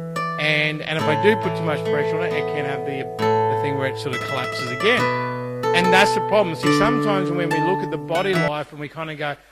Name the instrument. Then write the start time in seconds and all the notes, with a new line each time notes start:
guzheng
Already playing: E3 E5
0.16 D5
0.99 A2 A4
1.43 E3
1.85 A3
2.31 B3
3.19 A2 A4
4.13 E5
4.21 E5
4.28 E5
4.37 E5
4.44 E5
4.52 E5
4.59 E5
4.67 E5
4.80 D5
4.97 B2 B4
5.63 A4
5.84 A4
6.63 D3 D5
7.51 A5
8.15 F#5
8.33 E3 E5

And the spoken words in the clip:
And, and if I do put too much pressure on it, it can have the, the thing where it sort of collapses again. And that's the problem. See, sometimes when we look at the body life and we kind of go,